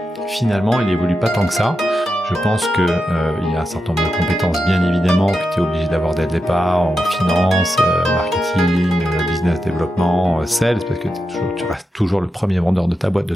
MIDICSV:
0, 0, Header, 1, 3, 480
1, 0, Start_track
1, 0, Tempo, 544465
1, 383, Time_signature, 6, 3, 24, 8
1, 10341, End_track
2, 0, Start_track
2, 0, Title_t, "Mandolin"
2, 0, Program_c, 0, 25
2, 634, Note_on_c, 0, 68, 76
2, 1110, Note_on_c, 0, 77, 86
2, 1123, Note_off_c, 0, 68, 0
2, 1170, Note_off_c, 0, 77, 0
2, 1182, Note_on_c, 0, 77, 62
2, 1234, Note_off_c, 0, 77, 0
2, 1245, Note_on_c, 0, 77, 60
2, 1288, Note_off_c, 0, 77, 0
2, 1298, Note_on_c, 0, 77, 56
2, 1363, Note_off_c, 0, 77, 0
2, 1378, Note_on_c, 0, 77, 61
2, 1427, Note_off_c, 0, 77, 0
2, 1438, Note_on_c, 0, 77, 56
2, 1498, Note_off_c, 0, 77, 0
2, 1578, Note_on_c, 0, 75, 92
2, 1804, Note_off_c, 0, 75, 0
2, 1816, Note_on_c, 0, 74, 80
2, 2068, Note_off_c, 0, 74, 0
2, 2072, Note_on_c, 0, 72, 66
2, 2292, Note_off_c, 0, 72, 0
2, 2309, Note_on_c, 0, 70, 77
2, 2531, Note_off_c, 0, 70, 0
2, 2534, Note_on_c, 0, 75, 70
2, 3046, Note_off_c, 0, 75, 0
2, 3500, Note_on_c, 0, 68, 82
2, 3560, Note_off_c, 0, 68, 0
2, 3571, Note_on_c, 0, 68, 59
2, 3631, Note_off_c, 0, 68, 0
2, 3641, Note_on_c, 0, 68, 66
2, 3701, Note_off_c, 0, 68, 0
2, 3716, Note_on_c, 0, 68, 58
2, 3772, Note_off_c, 0, 68, 0
2, 3789, Note_on_c, 0, 68, 65
2, 3841, Note_off_c, 0, 68, 0
2, 3875, Note_on_c, 0, 68, 51
2, 3918, Note_off_c, 0, 68, 0
2, 4004, Note_on_c, 0, 77, 89
2, 4444, Note_off_c, 0, 77, 0
2, 4483, Note_on_c, 0, 74, 87
2, 4529, Note_off_c, 0, 74, 0
2, 4655, Note_on_c, 0, 77, 53
2, 4703, Note_on_c, 0, 75, 73
2, 4711, Note_off_c, 0, 77, 0
2, 5639, Note_off_c, 0, 75, 0
2, 6145, Note_on_c, 0, 75, 93
2, 6204, Note_off_c, 0, 75, 0
2, 6214, Note_on_c, 0, 75, 61
2, 6276, Note_off_c, 0, 75, 0
2, 6287, Note_on_c, 0, 75, 64
2, 6338, Note_off_c, 0, 75, 0
2, 6349, Note_on_c, 0, 75, 63
2, 6415, Note_off_c, 0, 75, 0
2, 6428, Note_on_c, 0, 75, 77
2, 6476, Note_off_c, 0, 75, 0
2, 6486, Note_on_c, 0, 75, 62
2, 6549, Note_off_c, 0, 75, 0
2, 6621, Note_on_c, 0, 73, 85
2, 6850, Note_off_c, 0, 73, 0
2, 6854, Note_on_c, 0, 75, 97
2, 7094, Note_off_c, 0, 75, 0
2, 7098, Note_on_c, 0, 72, 76
2, 7330, Note_off_c, 0, 72, 0
2, 7334, Note_on_c, 0, 70, 76
2, 7568, Note_on_c, 0, 68, 69
2, 7593, Note_off_c, 0, 70, 0
2, 7638, Note_off_c, 0, 68, 0
2, 7648, Note_on_c, 0, 68, 45
2, 7715, Note_off_c, 0, 68, 0
2, 7725, Note_on_c, 0, 68, 41
2, 7782, Note_off_c, 0, 68, 0
2, 7792, Note_on_c, 0, 68, 35
2, 7844, Note_off_c, 0, 68, 0
2, 7855, Note_on_c, 0, 68, 46
2, 7920, Note_off_c, 0, 68, 0
2, 7934, Note_on_c, 0, 68, 39
2, 7972, Note_off_c, 0, 68, 0
2, 7983, Note_on_c, 0, 68, 48
2, 8026, Note_off_c, 0, 68, 0
2, 8037, Note_on_c, 0, 68, 48
2, 8091, Note_off_c, 0, 68, 0
2, 8102, Note_on_c, 0, 68, 61
2, 8166, Note_off_c, 0, 68, 0
2, 8177, Note_on_c, 0, 68, 54
2, 8243, Note_off_c, 0, 68, 0
2, 10341, End_track
3, 0, Start_track
3, 0, Title_t, "Nylon-string guitar"
3, 0, Program_c, 1, 24
3, 0, Note_on_c, 1, 51, 60
3, 0, Note_on_c, 1, 58, 41
3, 0, Note_on_c, 1, 63, 39
3, 0, Note_on_c, 1, 68, 52
3, 133, Note_off_c, 1, 58, 0
3, 135, Note_off_c, 1, 51, 0
3, 137, Note_off_c, 1, 63, 0
3, 142, Note_off_c, 1, 68, 0
3, 143, Note_on_c, 1, 58, 41
3, 147, Note_on_c, 1, 63, 39
3, 153, Note_on_c, 1, 68, 48
3, 335, Note_off_c, 1, 58, 0
3, 338, Note_off_c, 1, 63, 0
3, 341, Note_off_c, 1, 68, 0
3, 387, Note_on_c, 1, 44, 66
3, 622, Note_on_c, 1, 56, 35
3, 627, Note_on_c, 1, 60, 32
3, 635, Note_on_c, 1, 65, 46
3, 854, Note_off_c, 1, 44, 0
3, 854, Note_off_c, 1, 56, 0
3, 858, Note_off_c, 1, 60, 0
3, 858, Note_off_c, 1, 65, 0
3, 865, Note_on_c, 1, 56, 40
3, 868, Note_on_c, 1, 60, 36
3, 871, Note_on_c, 1, 65, 40
3, 1113, Note_on_c, 1, 44, 59
3, 1251, Note_off_c, 1, 56, 0
3, 1254, Note_off_c, 1, 60, 0
3, 1254, Note_off_c, 1, 65, 0
3, 1340, Note_on_c, 1, 56, 46
3, 1345, Note_on_c, 1, 60, 37
3, 1347, Note_on_c, 1, 65, 50
3, 1574, Note_off_c, 1, 56, 0
3, 1577, Note_off_c, 1, 44, 0
3, 1579, Note_off_c, 1, 60, 0
3, 1583, Note_off_c, 1, 65, 0
3, 1585, Note_on_c, 1, 56, 42
3, 1590, Note_on_c, 1, 60, 43
3, 1594, Note_on_c, 1, 65, 54
3, 1776, Note_off_c, 1, 56, 0
3, 1780, Note_off_c, 1, 60, 0
3, 1782, Note_off_c, 1, 65, 0
3, 1819, Note_on_c, 1, 44, 59
3, 2073, Note_on_c, 1, 58, 37
3, 2078, Note_on_c, 1, 68, 42
3, 2079, Note_on_c, 1, 60, 40
3, 2289, Note_off_c, 1, 44, 0
3, 2290, Note_off_c, 1, 58, 0
3, 2296, Note_off_c, 1, 60, 0
3, 2300, Note_off_c, 1, 68, 0
3, 2301, Note_on_c, 1, 58, 36
3, 2306, Note_on_c, 1, 60, 41
3, 2310, Note_on_c, 1, 68, 42
3, 2549, Note_on_c, 1, 51, 54
3, 2688, Note_off_c, 1, 58, 0
3, 2691, Note_off_c, 1, 60, 0
3, 2694, Note_off_c, 1, 68, 0
3, 2783, Note_on_c, 1, 58, 46
3, 2788, Note_on_c, 1, 60, 37
3, 2790, Note_on_c, 1, 68, 50
3, 3013, Note_off_c, 1, 60, 0
3, 3014, Note_off_c, 1, 51, 0
3, 3014, Note_off_c, 1, 58, 0
3, 3020, Note_off_c, 1, 68, 0
3, 3024, Note_on_c, 1, 58, 47
3, 3025, Note_on_c, 1, 60, 42
3, 3030, Note_on_c, 1, 68, 52
3, 3216, Note_off_c, 1, 58, 0
3, 3216, Note_off_c, 1, 60, 0
3, 3220, Note_off_c, 1, 68, 0
3, 3265, Note_on_c, 1, 46, 66
3, 3498, Note_on_c, 1, 56, 41
3, 3502, Note_on_c, 1, 58, 37
3, 3505, Note_on_c, 1, 62, 48
3, 3733, Note_off_c, 1, 46, 0
3, 3734, Note_off_c, 1, 56, 0
3, 3735, Note_off_c, 1, 58, 0
3, 3741, Note_off_c, 1, 62, 0
3, 3744, Note_on_c, 1, 56, 41
3, 3747, Note_on_c, 1, 58, 32
3, 3751, Note_on_c, 1, 62, 47
3, 3987, Note_on_c, 1, 41, 60
3, 4131, Note_off_c, 1, 56, 0
3, 4132, Note_off_c, 1, 58, 0
3, 4135, Note_off_c, 1, 62, 0
3, 4233, Note_on_c, 1, 56, 41
3, 4236, Note_on_c, 1, 58, 37
3, 4238, Note_on_c, 1, 62, 49
3, 4454, Note_off_c, 1, 41, 0
3, 4467, Note_off_c, 1, 56, 0
3, 4473, Note_off_c, 1, 58, 0
3, 4475, Note_off_c, 1, 62, 0
3, 4478, Note_on_c, 1, 56, 46
3, 4483, Note_on_c, 1, 58, 46
3, 4488, Note_on_c, 1, 62, 49
3, 4665, Note_off_c, 1, 56, 0
3, 4668, Note_off_c, 1, 58, 0
3, 4669, Note_off_c, 1, 62, 0
3, 4716, Note_on_c, 1, 51, 59
3, 4953, Note_on_c, 1, 63, 36
3, 4958, Note_on_c, 1, 65, 35
3, 4959, Note_on_c, 1, 67, 41
3, 5177, Note_off_c, 1, 63, 0
3, 5180, Note_off_c, 1, 51, 0
3, 5181, Note_off_c, 1, 65, 0
3, 5186, Note_off_c, 1, 67, 0
3, 5187, Note_on_c, 1, 63, 36
3, 5193, Note_on_c, 1, 65, 36
3, 5197, Note_on_c, 1, 67, 44
3, 5432, Note_on_c, 1, 46, 56
3, 5578, Note_off_c, 1, 63, 0
3, 5580, Note_off_c, 1, 65, 0
3, 5583, Note_off_c, 1, 67, 0
3, 5663, Note_on_c, 1, 63, 42
3, 5667, Note_on_c, 1, 65, 39
3, 5672, Note_on_c, 1, 67, 49
3, 5889, Note_off_c, 1, 63, 0
3, 5891, Note_off_c, 1, 65, 0
3, 5898, Note_off_c, 1, 67, 0
3, 5899, Note_on_c, 1, 63, 47
3, 5903, Note_off_c, 1, 46, 0
3, 5903, Note_on_c, 1, 65, 40
3, 5909, Note_on_c, 1, 67, 44
3, 6099, Note_off_c, 1, 63, 0
3, 6101, Note_off_c, 1, 65, 0
3, 6104, Note_off_c, 1, 67, 0
3, 6141, Note_on_c, 1, 44, 67
3, 6390, Note_on_c, 1, 58, 44
3, 6392, Note_on_c, 1, 63, 35
3, 6397, Note_on_c, 1, 68, 45
3, 6619, Note_off_c, 1, 44, 0
3, 6620, Note_off_c, 1, 58, 0
3, 6622, Note_off_c, 1, 63, 0
3, 6628, Note_off_c, 1, 68, 0
3, 6629, Note_on_c, 1, 58, 41
3, 6634, Note_on_c, 1, 63, 41
3, 6638, Note_on_c, 1, 68, 46
3, 6863, Note_on_c, 1, 51, 61
3, 7020, Note_off_c, 1, 58, 0
3, 7021, Note_off_c, 1, 63, 0
3, 7025, Note_off_c, 1, 68, 0
3, 7112, Note_on_c, 1, 58, 46
3, 7117, Note_on_c, 1, 63, 43
3, 7121, Note_on_c, 1, 68, 44
3, 7337, Note_off_c, 1, 58, 0
3, 7338, Note_off_c, 1, 51, 0
3, 7342, Note_off_c, 1, 63, 0
3, 7348, Note_off_c, 1, 68, 0
3, 7348, Note_on_c, 1, 58, 48
3, 7353, Note_on_c, 1, 63, 46
3, 7358, Note_on_c, 1, 68, 51
3, 7544, Note_off_c, 1, 58, 0
3, 7547, Note_off_c, 1, 63, 0
3, 7550, Note_off_c, 1, 68, 0
3, 7590, Note_on_c, 1, 49, 56
3, 7834, Note_on_c, 1, 61, 44
3, 7838, Note_on_c, 1, 65, 36
3, 7840, Note_on_c, 1, 68, 47
3, 8060, Note_off_c, 1, 49, 0
3, 8062, Note_off_c, 1, 61, 0
3, 8066, Note_off_c, 1, 65, 0
3, 8072, Note_off_c, 1, 68, 0
3, 8073, Note_on_c, 1, 61, 43
3, 8078, Note_on_c, 1, 65, 36
3, 8083, Note_on_c, 1, 68, 53
3, 8313, Note_on_c, 1, 44, 68
3, 8457, Note_off_c, 1, 61, 0
3, 8459, Note_off_c, 1, 65, 0
3, 8463, Note_off_c, 1, 68, 0
3, 8550, Note_on_c, 1, 61, 44
3, 8555, Note_on_c, 1, 65, 42
3, 8557, Note_on_c, 1, 68, 53
3, 8777, Note_off_c, 1, 44, 0
3, 8777, Note_off_c, 1, 61, 0
3, 8777, Note_off_c, 1, 65, 0
3, 8784, Note_off_c, 1, 68, 0
3, 8787, Note_on_c, 1, 61, 56
3, 8791, Note_on_c, 1, 65, 47
3, 8795, Note_on_c, 1, 68, 60
3, 8978, Note_off_c, 1, 61, 0
3, 8978, Note_off_c, 1, 65, 0
3, 8983, Note_off_c, 1, 68, 0
3, 9031, Note_on_c, 1, 46, 65
3, 9262, Note_on_c, 1, 62, 46
3, 9266, Note_on_c, 1, 65, 39
3, 9267, Note_on_c, 1, 70, 46
3, 9493, Note_off_c, 1, 46, 0
3, 9498, Note_off_c, 1, 62, 0
3, 9503, Note_off_c, 1, 65, 0
3, 9504, Note_off_c, 1, 70, 0
3, 9508, Note_on_c, 1, 62, 44
3, 9513, Note_on_c, 1, 65, 44
3, 9518, Note_on_c, 1, 70, 41
3, 9752, Note_on_c, 1, 41, 58
3, 9892, Note_off_c, 1, 62, 0
3, 9896, Note_off_c, 1, 65, 0
3, 9896, Note_off_c, 1, 70, 0
3, 9996, Note_on_c, 1, 62, 47
3, 9999, Note_on_c, 1, 65, 44
3, 10000, Note_on_c, 1, 70, 49
3, 10214, Note_off_c, 1, 62, 0
3, 10215, Note_off_c, 1, 41, 0
3, 10216, Note_off_c, 1, 65, 0
3, 10219, Note_off_c, 1, 70, 0
3, 10223, Note_on_c, 1, 62, 49
3, 10229, Note_on_c, 1, 65, 51
3, 10229, Note_on_c, 1, 70, 55
3, 10341, Note_off_c, 1, 62, 0
3, 10341, Note_off_c, 1, 65, 0
3, 10341, Note_off_c, 1, 70, 0
3, 10341, End_track
0, 0, End_of_file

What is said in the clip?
finalement, il évolue pas tant que ça. Je pense que euh, il y a un certain nombre de compétences, bien évidemment, que tu es obligé d'avoir dès le départ en finance, euh, marketing, euh, business développement, euh, sales, parce que t'es toujours, tu restes toujours le premier vendeur de ta boîte de